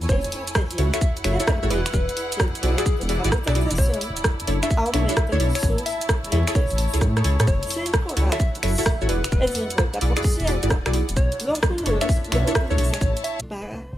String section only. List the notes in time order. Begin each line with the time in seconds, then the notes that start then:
Already playing: E4 A4 C#5 G#5
0.83 F#5
1.87 G#4
1.92 D5
4.17 A5
6.03 C#5
7.90 F#5
9.43 D5
10.03 G#5
11.17 D4
11.64 C#5
11.76 E5
11.81 A5
13.01 E4